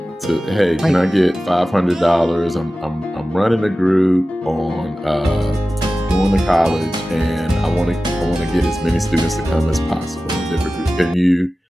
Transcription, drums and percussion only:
5.25 kick loud
5.25 tambourine soft
5.25 shaker medium
5.41 tambourine soft
5.41 shaker soft
5.53 tambourine soft
5.53 shaker medium
5.69 shaker soft
5.81 snare loud
5.81 tambourine medium
5.81 shaker medium
5.97 shaker medium
6.09 kick medium
6.09 tambourine medium
6.24 tambourine soft
6.24 shaker medium
6.37 kick loud
6.37 tambourine soft
6.37 shaker medium
6.53 shaker soft
6.65 tambourine soft
6.65 shaker medium
6.80 tambourine soft
6.80 shaker medium
6.93 snare loud
6.93 tambourine medium
6.93 shaker medium
7.09 shaker soft
7.20 kick medium
7.20 tambourine soft
7.37 shaker medium
7.49 kick loud
7.49 tambourine soft
7.49 shaker medium
7.64 tambourine soft
7.64 shaker soft
7.77 tambourine soft
7.77 shaker medium
7.93 shaker soft
8.05 snare loud
8.05 tambourine medium
8.05 shaker medium
8.20 shaker medium
8.33 tambourine medium
8.33 shaker medium
8.48 shaker medium
8.61 kick loud
8.61 tambourine soft
8.61 shaker medium
8.77 shaker soft
8.89 kick medium
8.89 tambourine soft
8.89 shaker medium
9.04 snare soft
9.04 tambourine soft
9.04 shaker medium
9.17 snare loud
9.17 tambourine medium
9.17 shaker medium
9.33 shaker soft
9.45 tambourine soft
9.45 shaker soft
9.60 tambourine soft
9.60 shaker medium
9.73 kick loud
9.73 tambourine soft
9.73 shaker medium
9.88 tambourine soft
9.88 shaker soft
10.01 tambourine soft
10.01 shaker medium
10.17 shaker soft
10.29 snare loud
10.29 tambourine medium
10.29 shaker medium
10.45 shaker medium
10.57 kick medium
10.57 tambourine medium
10.57 shaker medium
10.73 shaker medium
10.85 kick loud
10.85 tambourine soft
10.85 shaker medium
11.02 shaker soft

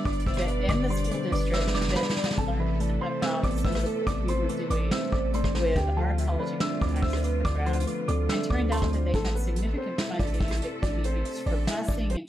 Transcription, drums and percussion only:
0.05 kick loud
0.05 closed hi-hat medium
0.12 closed hi-hat medium
0.20 closed hi-hat medium
0.27 kick loud
0.27 closed hi-hat soft
0.34 cross-stick medium
0.34 closed hi-hat medium
0.41 closed hi-hat medium
0.48 closed hi-hat medium
0.69 kick loud
0.69 closed hi-hat loud
0.90 closed hi-hat soft
0.97 closed hi-hat medium
1.04 closed hi-hat medium
1.11 closed hi-hat medium
1.32 open hi-hat medium
1.53 snare medium
1.60 snare medium
1.67 snare medium
1.74 snare medium
1.82 snare medium
1.89 snare medium
1.96 snare medium
2.03 snare medium
2.10 snare loud
2.17 snare medium
2.24 snare loud
2.31 snare loud
2.38 kick loud
2.38 closed hi-hat loud
2.80 closed hi-hat medium
3.22 snare loud
3.43 kick loud
3.43 closed hi-hat medium
3.51 closed hi-hat medium
3.58 closed hi-hat medium
3.65 kick loud
3.65 closed hi-hat soft
3.72 cross-stick medium
3.72 closed hi-hat medium
3.79 closed hi-hat medium
3.86 closed hi-hat medium
4.07 kick loud
4.07 closed hi-hat loud
4.28 closed hi-hat medium
4.49 closed hi-hat medium
4.70 closed hi-hat medium
4.91 snare loud
5.12 kick medium
5.34 closed hi-hat medium
5.44 kick medium
5.44 cross-stick medium
5.55 snare medium
5.55 open hi-hat medium
5.76 kick loud
5.76 closed hi-hat loud
6.18 closed hi-hat medium
6.60 snare loud
6.81 kick loud
6.81 closed hi-hat medium
6.89 closed hi-hat medium
6.96 closed hi-hat medium
7.03 kick loud
7.03 closed hi-hat soft
7.10 cross-stick medium
7.10 closed hi-hat medium
7.17 closed hi-hat medium
7.24 closed hi-hat medium
7.45 kick loud
7.45 closed hi-hat loud
7.66 closed hi-hat medium
7.73 closed hi-hat medium
7.80 closed hi-hat medium
7.87 closed hi-hat medium
8.08 closed hi-hat medium
8.29 snare loud
8.51 kick loud
8.72 closed hi-hat medium
8.77 closed hi-hat medium
8.82 kick medium
8.82 cross-stick medium
8.82 closed hi-hat medium
8.87 closed hi-hat soft
8.93 closed hi-hat medium
9.14 kick loud
9.14 closed hi-hat medium
9.24 snare medium
9.56 closed hi-hat medium
9.98 cross-stick medium
9.98 snare loud
10.19 kick medium
10.19 closed hi-hat medium
10.27 closed hi-hat medium
10.34 closed hi-hat medium
10.41 kick loud
10.41 closed hi-hat soft
10.48 cross-stick medium
10.48 closed hi-hat medium
10.55 closed hi-hat medium
10.62 closed hi-hat medium
10.83 kick loud
10.83 closed hi-hat loud
11.04 closed hi-hat medium
11.25 closed hi-hat medium
11.46 open hi-hat medium
11.67 snare loud
11.67 hi-hat pedal medium
11.89 kick medium
12.10 closed hi-hat medium

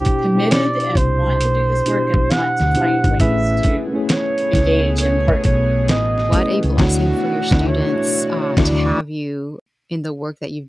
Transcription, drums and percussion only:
0.05 kick medium
0.05 closed hi-hat medium
0.51 snare loud
0.51 closed hi-hat medium
0.80 closed hi-hat medium
0.95 kick loud
0.95 closed hi-hat medium
1.41 closed hi-hat medium
1.86 closed hi-hat medium
2.14 kick loud
2.30 snare loud
2.30 closed hi-hat medium
2.60 snare soft
2.75 closed hi-hat medium
3.04 kick medium
3.04 closed hi-hat soft
3.20 kick loud
3.20 closed hi-hat medium
3.63 kick medium
3.63 closed hi-hat medium
4.09 snare loud
4.09 closed hi-hat medium
4.38 closed hi-hat medium
4.53 kick loud
4.53 snare soft
4.53 closed hi-hat medium
4.98 closed hi-hat medium
5.28 kick medium
5.44 kick loud
5.44 closed hi-hat medium
5.88 snare loud
5.88 closed hi-hat medium
6.18 snare soft
6.32 kick loud
6.32 closed hi-hat medium
6.63 closed hi-hat soft
6.78 kick loud
6.78 snare loud
6.78 crash medium
7.51 kick loud
7.51 snare loud
8.57 kick loud
8.57 snare loud
8.57 crash medium

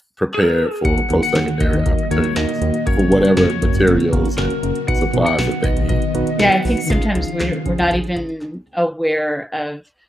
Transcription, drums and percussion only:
0.85 kick loud
0.85 closed hi-hat medium
0.98 closed hi-hat medium
1.10 closed hi-hat medium
1.23 closed hi-hat medium
1.35 snare loud
1.35 closed hi-hat medium
1.48 closed hi-hat soft
1.60 kick medium
1.60 closed hi-hat medium
1.73 closed hi-hat medium
1.86 kick medium
1.86 closed hi-hat medium
1.99 closed hi-hat soft
2.11 closed hi-hat medium
2.24 closed hi-hat medium
2.36 snare loud
2.36 closed hi-hat medium
2.49 closed hi-hat soft
2.62 closed hi-hat medium
2.74 closed hi-hat medium
2.87 kick loud
2.87 closed hi-hat medium
2.99 closed hi-hat medium
3.12 closed hi-hat medium
3.25 closed hi-hat medium
3.37 snare loud
3.37 closed hi-hat medium
3.50 closed hi-hat medium
3.62 kick medium
3.62 closed hi-hat medium
3.75 closed hi-hat medium
3.87 closed hi-hat medium
4.00 closed hi-hat soft
4.13 kick medium
4.13 closed hi-hat medium
4.25 closed hi-hat medium
4.38 snare loud
4.38 closed hi-hat medium
4.50 closed hi-hat medium
4.63 closed hi-hat medium
4.75 closed hi-hat medium
4.88 kick loud
4.88 closed hi-hat medium
5.01 closed hi-hat medium
5.13 closed hi-hat medium
5.26 closed hi-hat medium
5.39 snare loud
5.39 closed hi-hat medium
5.51 closed hi-hat medium
5.64 kick medium
5.64 closed hi-hat medium
5.77 closed hi-hat medium
5.89 kick medium
5.89 closed hi-hat medium
6.02 closed hi-hat soft
6.15 closed hi-hat medium
6.27 closed hi-hat medium
6.39 snare loud
6.39 closed hi-hat medium
6.52 closed hi-hat soft
6.65 open hi-hat medium
6.77 closed hi-hat medium
6.90 kick loud
6.90 closed hi-hat medium
7.03 closed hi-hat medium
7.15 closed hi-hat medium
7.28 closed hi-hat medium
7.40 snare loud
7.40 clap medium
7.40 closed hi-hat medium
7.53 closed hi-hat medium
7.66 kick medium
7.66 closed hi-hat medium
7.78 closed hi-hat medium
7.91 kick medium
7.91 closed hi-hat medium
8.04 closed hi-hat soft
8.16 kick medium
8.16 closed hi-hat medium
8.29 closed hi-hat medium
8.41 snare loud
8.41 clap loud
8.41 closed hi-hat medium
8.54 closed hi-hat medium
8.67 open hi-hat medium
8.79 closed hi-hat medium

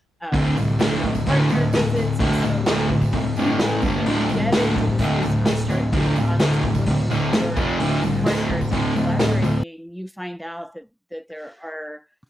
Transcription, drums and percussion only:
0.34 kick loud
0.34 open hi-hat soft
0.34 tambourine soft
0.46 tambourine soft
0.57 tambourine medium
0.79 snare loud
0.79 open hi-hat medium
0.79 tambourine medium
1.04 kick medium
1.15 kick medium
1.15 tambourine medium
1.26 kick medium
1.26 open hi-hat medium
1.49 tambourine medium
1.61 tambourine soft
1.73 snare medium
1.73 open hi-hat medium
1.73 tambourine medium
1.84 tambourine soft
1.96 tambourine medium
2.19 kick loud
2.19 open hi-hat medium
2.19 tambourine soft
2.31 tambourine soft
2.42 tambourine medium
2.66 snare loud
2.66 open hi-hat medium
2.66 tambourine medium
2.90 kick medium
3.01 kick medium
3.01 tambourine medium
3.12 kick loud
3.12 open hi-hat medium
3.12 tambourine soft
3.36 tambourine medium
3.59 snare loud
3.59 open hi-hat soft
3.59 tambourine medium
3.82 kick loud
3.82 tambourine medium
4.06 open hi-hat medium
4.06 tambourine soft
4.18 tambourine soft
4.29 tambourine medium
4.52 snare loud
4.52 open hi-hat medium
4.52 tambourine medium
4.76 kick medium
4.88 kick medium
4.98 kick medium
4.98 open hi-hat medium
4.98 tambourine soft
5.23 tambourine medium
5.35 tambourine soft
5.45 snare loud
5.45 open hi-hat medium
5.45 tambourine medium
5.58 tambourine soft
5.70 tambourine medium
5.93 kick loud
5.93 open hi-hat medium
5.93 tambourine soft
6.04 tambourine soft
6.16 tambourine medium
6.27 tambourine soft
6.40 snare loud
6.40 open hi-hat medium
6.40 tambourine medium
6.63 kick medium
6.63 tambourine soft
6.75 kick medium
6.75 tambourine medium
6.86 kick medium
6.86 open hi-hat medium
6.99 tambourine soft
7.11 tambourine medium
7.22 tambourine soft
7.33 snare loud
7.33 open hi-hat soft
7.33 tambourine medium
7.57 kick loud
7.57 tambourine medium
7.69 tambourine soft
7.80 open hi-hat medium
7.80 tambourine soft
7.92 tambourine soft
8.03 tambourine medium
8.26 snare loud
8.26 open hi-hat medium
8.26 tambourine medium
8.50 kick medium
8.61 kick medium
8.61 tambourine medium
8.72 kick medium
8.72 open hi-hat soft
8.72 tambourine soft
8.96 tambourine medium
9.08 tambourine soft
9.19 snare loud
9.19 open hi-hat soft
9.19 tambourine medium
9.32 tambourine soft
9.44 tambourine medium

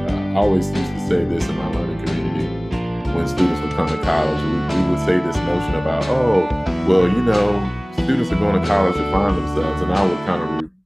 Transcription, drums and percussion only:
0.08 kick loud
0.08 closed hi-hat medium
0.42 kick medium
0.42 closed hi-hat medium
0.75 snare medium
0.75 closed hi-hat medium
1.07 closed hi-hat medium
1.40 kick loud
1.40 closed hi-hat medium
1.73 kick medium
1.73 closed hi-hat medium
2.06 snare loud
2.06 closed hi-hat medium
2.40 closed hi-hat medium
2.72 kick loud
2.72 closed hi-hat medium
3.05 kick medium
3.05 closed hi-hat medium
3.38 snare loud
3.38 closed hi-hat medium
3.71 high tom medium
3.87 snare medium
4.03 kick loud
4.03 crash medium
4.69 snare medium
4.69 open hi-hat soft
5.35 kick loud
5.35 open hi-hat soft
5.68 kick medium
6.01 snare medium
6.01 open hi-hat soft
6.50 kick medium
6.66 kick loud
6.66 open hi-hat soft
7.32 snare loud
7.32 open hi-hat medium
7.98 kick loud
7.98 open hi-hat medium
8.31 kick medium
8.64 snare loud
8.64 open hi-hat soft
9.13 kick medium
9.29 kick loud
9.29 open hi-hat soft
9.95 snare loud
9.95 open hi-hat soft

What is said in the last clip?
Uh, I always used to say this in my learning community when students would come to college. We, we would say this notion about, oh, well, you know, students are going to college to find themselves. And I would kind of re-